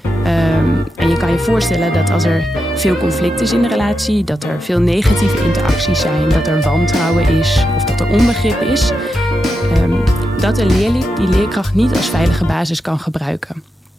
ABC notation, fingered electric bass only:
X:1
M:4/4
L:1/16
Q:"Swing 16ths" 1/4=96
K:Dphr
V:1 name="Fingered electric bass" clef=bass
G,,,3 G,,,2 z F,,,2 C,, B,,,2 z G,,3 C,, | D,,2 D,,3 C,,2 z D,,3 D,2 z A,,, z | [K:Gm] G,,,2 G,,,3 F,,, z D,,2 z G,,,2 z G,,,2 G,,,- | G,,,2 G,,,3 F,,, z D,,2 z G,,,2 z G,,,2 G,,,- |
G,,,2 G,,,3 F,,, z D,,2 z G,,,2 z G,,,2 G,,, |]